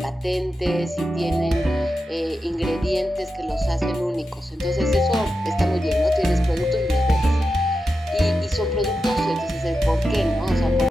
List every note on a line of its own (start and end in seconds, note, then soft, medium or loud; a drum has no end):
0.00 0.62 B1 medium
0.00 closed hi-hat soft
0.21 open hi-hat soft
0.33 closed hi-hat soft
0.53 open hi-hat soft
0.65 1.27 E2 medium
0.65 0.84 E3 soft
0.65 0.84 G3 soft
0.65 0.84 D4 soft
0.65 0.85 F#4 medium
0.65 kick soft
0.65 open hi-hat soft
0.87 1.13 D5 medium
0.98 1.47 E3 soft
0.98 1.47 G3 soft
0.98 1.48 D4 soft
0.98 1.48 F#4 medium
0.98 closed hi-hat medium
1.15 1.20 E5 medium
1.15 open hi-hat soft
1.22 1.34 F#5 medium
1.31 1.62 E2 medium
1.31 closed hi-hat soft
1.35 1.54 E5 medium
1.51 kick medium
1.51 ride medium
1.55 1.96 D5 medium
1.63 2.46 D2 medium
1.63 1.83 D3 soft
1.63 1.83 C4 medium
1.63 1.84 F#4 soft
1.63 1.84 B4 medium
1.96 closed hi-hat soft
2.17 open hi-hat soft
2.30 open hi-hat soft
2.50 2.62 A1 medium
2.62 3.45 G1 medium
2.62 2.81 G3 soft
2.62 2.81 D4 medium
2.62 2.81 F#4 medium
2.62 2.82 B4 medium
2.62 kick soft
2.62 snare soft
2.62 open hi-hat soft
2.82 3.18 D5 medium
2.82 kick soft
2.95 closed hi-hat soft
3.15 3.51 F#5 medium
3.15 open hi-hat soft
3.28 closed hi-hat medium
3.48 3.61 F#1 medium
3.48 3.63 E5 medium
3.48 open hi-hat soft
3.61 4.56 B1 medium
3.61 4.24 D5 medium
3.61 kick soft
3.61 open hi-hat soft
3.82 3.93 G3 medium
3.82 3.93 D4 medium
3.82 3.93 F#4 medium
3.82 3.94 B4 medium
3.94 closed hi-hat soft
4.14 open hi-hat soft
4.27 open hi-hat soft
4.60 4.92 C2 medium
4.60 4.79 C5 medium
4.60 kick soft
4.60 ride medium
4.80 4.91 A3 medium
4.80 4.92 D4 medium
4.80 4.93 E4 medium
4.80 4.94 C5 medium
4.93 5.25 E2 medium
4.93 5.13 G5 medium
4.93 kick soft
4.93 hi-hat pedal medium
4.93 ride medium
5.13 5.49 A5 loud
5.13 snare medium
5.13 ride medium
5.25 5.57 G2 medium
5.25 hi-hat pedal medium
5.45 ride soft
5.51 5.79 F5 loud
5.58 5.90 F2 medium
5.58 5.77 F3 medium
5.58 5.77 D#4 medium
5.58 5.77 A4 medium
5.58 5.77 C#5 medium
5.58 kick soft
5.58 ride medium
5.82 6.11 D#5 loud
5.91 6.23 C#2 medium
5.91 kick soft
5.91 hi-hat pedal medium
5.91 ride medium
6.12 6.42 F5 loud
6.12 ride soft
6.23 6.56 B1 medium
6.23 6.42 F3 medium
6.23 6.42 D#4 medium
6.23 6.42 A4 medium
6.23 6.42 C#5 medium
6.23 kick soft
6.23 hi-hat pedal medium
6.23 ride medium
6.44 ride soft
6.57 6.88 A#1 loud
6.57 6.76 C5 loud
6.57 kick soft
6.57 ride medium
6.77 6.89 C5 medium
6.89 7.21 C2 medium
6.89 7.10 G5 medium
6.89 kick soft
6.89 hi-hat pedal medium
6.89 ride medium
7.10 7.43 A5 loud
7.10 kick medium
7.10 crash medium
7.22 7.54 D2 loud
7.22 7.41 A#3 medium
7.22 7.41 D4 medium
7.22 7.41 A4 medium
7.22 7.41 C5 medium
7.22 hi-hat pedal medium
7.41 7.71 G5 medium
7.41 ride soft
7.54 7.86 F2 medium
7.54 kick soft
7.54 ride medium
7.75 8.08 F5 medium
7.87 8.19 D#2 medium
7.87 kick soft
7.87 hi-hat pedal soft
7.87 ride medium
8.07 8.38 D#5 medium
8.07 ride soft
8.19 8.51 F2 loud
8.19 8.38 F3 soft
8.19 8.38 D#4 medium
8.19 8.38 A4 medium
8.19 8.38 B4 medium
8.19 kick soft
8.19 ride medium
8.52 8.62 E2 medium
8.52 8.71 B4 medium
8.52 kick soft
8.52 ride medium
8.62 8.73 D2 medium
8.72 8.83 B1 medium
8.72 8.85 B4 medium
8.84 8.96 G2 medium
8.84 9.03 G5 medium
8.84 kick soft
8.84 hi-hat pedal medium
8.84 ride medium
8.96 9.05 E2 medium
9.04 9.16 D2 medium
9.04 9.39 A5 loud
9.04 snare medium
9.04 ride medium
9.16 9.48 E2 medium
9.16 9.35 E3 soft
9.16 9.36 D4 medium
9.16 9.36 G4 medium
9.16 9.36 B4 medium
9.16 hi-hat pedal medium
9.36 9.68 E5 loud
9.36 ride soft
9.49 9.81 C2 loud
9.49 kick soft
9.49 ride medium
9.75 10.03 D5 medium
9.81 10.14 A#1 medium
9.81 kick soft
9.81 hi-hat pedal medium
9.81 ride medium
10.02 10.46 A#3 medium
10.02 10.47 D4 medium
10.02 10.47 E4 medium
10.02 10.34 E5 loud
10.02 ride soft
10.14 10.46 G1 loud
10.14 kick soft
10.14 ride medium
10.47 10.79 F1 medium
10.47 10.79 F3 medium
10.47 10.80 B3 medium
10.47 10.80 E4 medium
10.47 10.59 C5 medium
10.47 kick soft
10.47 ride medium
10.51 10.80 A4 medium
10.69 10.80 C5 medium
10.79 10.88 A1 medium
10.79 10.88 F3 medium
10.79 10.88 B3 medium
10.79 10.88 E4 medium
10.79 10.88 A4 medium
10.79 10.88 G5 medium
10.79 kick soft
10.79 hi-hat pedal medium
10.79 ride medium